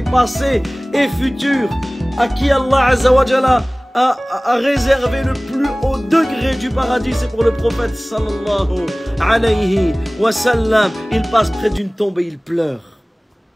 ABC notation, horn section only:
X:1
M:4/4
L:1/16
Q:"Swing 16ths" 1/4=102
K:F#m
V:1 name="Horn section"
[EGBd] z [EGBd] z3 [EGBd] z3 [EGBd] z4 z | [FGBc] z [FGBc] z [FGBc] z2 [FGBc] z8 | [EFAc] z [EFAc] z3 [EFAc] z3 [EFAc] z4 z | [DABc] z [DABc] z [DABc] z2 [DABc] [DABc] z2 [DABc] z4 |
[EGBd] z [EGBd] z3 [EGBd] z3 [EGBd] z4 z |]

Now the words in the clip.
passés et futurs, à qui Allah azawajal a, a, réservé le plus haut degré du paradis, c'est pour le prophète sallallahu alayhi wa sallam. Il passe près d'une tombe et il pleure.